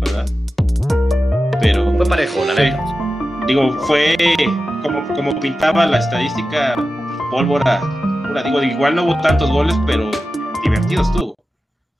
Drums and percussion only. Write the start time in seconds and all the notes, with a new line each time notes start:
0.06 snare
0.27 closed hi-hat
0.48 closed hi-hat
0.58 kick
0.69 closed hi-hat
0.76 closed hi-hat
0.83 closed hi-hat
0.90 closed hi-hat
1.11 closed hi-hat
1.53 cross-stick
1.63 kick, closed hi-hat
1.74 closed hi-hat
2.05 closed hi-hat
2.12 closed hi-hat
9.29 kick, closed hi-hat
9.70 closed hi-hat
9.92 closed hi-hat
10.13 snare
10.34 closed hi-hat
10.55 closed hi-hat
10.65 kick
10.76 closed hi-hat
10.83 closed hi-hat
10.90 closed hi-hat
10.97 closed hi-hat